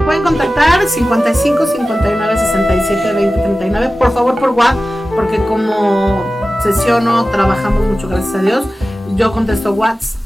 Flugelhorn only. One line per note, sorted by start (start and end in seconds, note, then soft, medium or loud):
0.00 0.28 G4 medium
0.34 0.97 B4 loud
1.01 1.17 B4 medium
1.16 1.33 D5 medium
1.34 1.74 D5 medium
1.79 1.88 G5 medium
1.86 4.06 E5 loud
4.75 5.05 G4 medium
5.11 5.73 A4 medium
5.76 6.45 B4 loud
6.43 6.77 E5 loud
6.78 6.93 D5 medium
7.12 7.75 C5 medium
7.79 7.94 A4 medium
8.12 8.77 G4 medium